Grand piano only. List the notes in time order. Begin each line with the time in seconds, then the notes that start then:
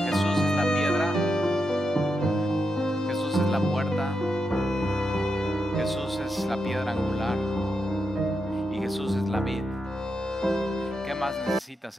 Already playing: F2 F3 D4 F4 G#4
0.12 G2
0.37 D3
0.63 B3
0.89 F4
1.15 G4
1.43 F4
1.69 B3
1.96 D3
2.22 G#2
2.50 D#3
2.76 C4
3.06 D#4
3.33 G2
3.62 D3
3.91 B3
4.21 F4
4.51 C2
4.82 G2
5.13 G3
5.43 D#4
5.74 D#5
6.05 D#4
6.36 G3
6.66 G2
6.96 C2
7.27 G3
7.56 G2
7.87 D#4
8.16 D#5
8.46 D#4
8.77 G3
9.07 G2
9.34 C2
10.42 G3 E4 C5
11.46 G3 E4 C5